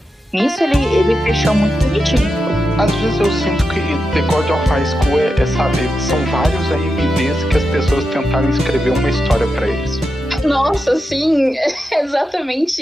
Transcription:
0.40 F4
0.58 G4
0.73 D2 D3 F3 D4 F4 A4 E5, kick, closed hi-hat
1.28 D2 G4
1.45 D4 E4, snare, closed hi-hat
1.81 D2 C4, kick
2.00 E4
2.17 D4 E4, kick, closed hi-hat
2.53 A1
2.88 F4 G4, snare, closed hi-hat
3.24 D2 D4 F4
3.41 E4
3.59 E2 G3 C4 E4 G4, kick, closed hi-hat
4.12 E2 B4
4.30 D4 A4, snare, closed hi-hat
4.66 E2 C4, kick
5.02 D4 G4, kick, closed hi-hat
5.37 B1, kick
5.55 F4
5.73 E4 G4, snare, closed hi-hat
6.08 D2 C4 F4
6.27 E4
6.44 E2 D4 E4 G4, kick, closed hi-hat
6.98 E2 B4
7.16 D4, snare, closed hi-hat
7.52 E2 C4 A4, kick
7.88 D4 G4, kick, closed hi-hat
8.24 B1
8.59 E4 B4, snare, closed hi-hat
8.95 B1 D4 F4
9.14 G4
9.30 C2 C4 E4 A4, kick, closed hi-hat
9.68 G4
9.84 C2
10.02 D4 A4, snare, closed hi-hat
10.38 C2 C4, kick
10.74 D4 G4, kick, closed hi-hat
11.09 G1
11.45 E4, snare
11.63 snare
11.80 B1 D4, snare
11.98 snare

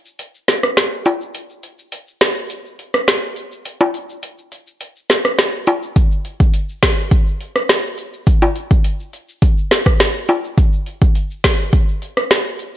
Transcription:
0.06 shaker
0.19 closed hi-hat, shaker
0.35 shaker
0.48 snare, closed hi-hat
0.63 cross-stick, shaker
0.77 finger snap, snare, closed hi-hat, shaker
0.92 shaker
1.05 closed hi-hat, high timbale, shaker
1.21 shaker
1.34 closed hi-hat, shaker
1.50 shaker
1.63 closed hi-hat, shaker
1.79 shaker
1.92 closed hi-hat, shaker
2.08 shaker
2.21 finger snap, snare, closed hi-hat, shaker
2.36 shaker
2.50 closed hi-hat, shaker
2.65 shaker
2.79 closed hi-hat
2.94 cross-stick, shaker
3.08 finger snap, snare, closed hi-hat, shaker
3.23 shaker
3.36 closed hi-hat, shaker
3.52 shaker
3.65 closed hi-hat, shaker
3.81 high timbale, shaker
3.94 closed hi-hat, shaker
4.10 shaker
4.23 closed hi-hat, shaker
4.38 shaker
4.52 closed hi-hat, shaker
4.67 shaker
4.81 closed hi-hat, shaker
4.96 shaker
5.09 snare, closed hi-hat, shaker
5.25 cross-stick, shaker
5.38 finger snap, snare, closed hi-hat, shaker
5.54 shaker
5.67 closed hi-hat, high timbale, shaker
5.82 shaker
5.96 kick, closed hi-hat, shaker
6.11 shaker
6.25 closed hi-hat, shaker
6.40 kick, shaker
6.54 closed hi-hat, shaker
6.69 shaker
6.83 finger snap, kick, snare, closed hi-hat, shaker
6.98 shaker
7.11 kick, closed hi-hat, shaker
7.27 shaker
7.41 closed hi-hat
7.56 cross-stick, shaker
7.69 finger snap, snare, closed hi-hat, shaker
7.84 shaker
7.98 closed hi-hat, shaker
8.13 shaker
8.27 kick, closed hi-hat, shaker
8.42 high timbale, shaker
8.56 closed hi-hat, shaker
8.71 kick, shaker
8.84 closed hi-hat, shaker
9.00 shaker
9.13 closed hi-hat, shaker
9.29 shaker
9.42 kick, closed hi-hat, shaker
9.58 shaker
9.71 snare, closed hi-hat
9.86 kick, cross-stick, shaker
10.00 finger snap, snare, closed hi-hat, shaker
10.15 shaker
10.29 closed hi-hat, high timbale, shaker
10.44 shaker
10.58 kick, closed hi-hat, shaker
10.73 shaker
10.86 closed hi-hat, shaker
11.02 kick, shaker
11.15 closed hi-hat, shaker
11.31 shaker
11.44 finger snap, kick, snare, closed hi-hat, shaker
11.59 shaker
11.73 kick, closed hi-hat, shaker
11.88 shaker
12.02 closed hi-hat
12.17 cross-stick, shaker
12.31 finger snap, snare, closed hi-hat, shaker
12.46 shaker
12.59 closed hi-hat, shaker

